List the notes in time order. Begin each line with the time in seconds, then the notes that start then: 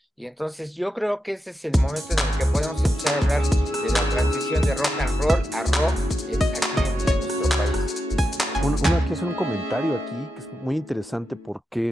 1.74 C#2 B3 C#4 D#4 E4 G#4, kick, closed hi-hat, shaker
1.88 shaker
1.96 open hi-hat
2.11 G#1, shaker
2.18 clap, closed hi-hat, shaker
2.33 closed hi-hat, shaker
2.37 C#2 G#4, open hi-hat
2.55 kick, closed hi-hat, shaker
2.63 closed hi-hat, shaker
2.77 C#2, shaker
2.85 kick, open hi-hat
2.96 E6, closed hi-hat, shaker
3.07 clap, closed hi-hat, shaker
3.22 C#2, kick, shaker
3.29 open hi-hat
3.44 shaker
3.52 C#2, kick, closed hi-hat, shaker
3.66 shaker
3.74 cross-stick, open hi-hat
3.88 G#1, shaker
3.96 clap, closed hi-hat, shaker
4.11 closed hi-hat, shaker
4.18 C#2, cross-stick, open hi-hat
4.33 closed hi-hat, shaker
4.41 closed hi-hat, shaker
4.55 C#2, shaker
4.63 kick, open hi-hat
4.77 closed hi-hat, shaker
4.85 clap, closed hi-hat, shaker
4.99 F#1, shaker
5.07 A3 C#4 E4 F#4, open hi-hat
5.22 shaker
5.30 F#1 E5, kick, closed hi-hat, shaker
5.44 shaker
5.52 open hi-hat
5.59 C#5
5.66 C#2, shaker
5.74 clap, closed hi-hat, shaker
5.88 closed hi-hat, shaker
5.96 F#1, open hi-hat
6.11 kick, closed hi-hat, shaker
6.19 closed hi-hat, shaker
6.33 F#1, shaker
6.41 D#5, kick, open hi-hat
6.55 closed hi-hat, shaker
6.63 clap, closed hi-hat, shaker
6.77 F#1 D#5, kick, shaker
6.85 A4, open hi-hat
6.99 shaker
7.07 F#1 C#5, kick, closed hi-hat, shaker
7.22 shaker
7.30 cross-stick, open hi-hat
7.44 C#2, shaker
7.52 clap, closed hi-hat, shaker
7.66 closed hi-hat, shaker
7.74 F#1, cross-stick, open hi-hat
7.88 closed hi-hat, shaker
7.96 closed hi-hat, shaker
8.11 F#1, shaker
8.18 G#5, kick, open hi-hat
8.33 closed hi-hat, shaker
8.41 clap, closed hi-hat, shaker
8.55 F#1 G#5, shaker
8.63 open hi-hat
8.77 shaker
8.85 C#2 C#4 G#5, kick, clap, floor tom
8.94 G#4
9.01 D#5
9.06 E5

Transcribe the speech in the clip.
Y entonces yo creo que ese es el momento en el que podemos empezar a hablar de la transición de rock and roll a rock aquí en, nuestro país. Una, quiero hacer un comentario aquí que es muy interesante porque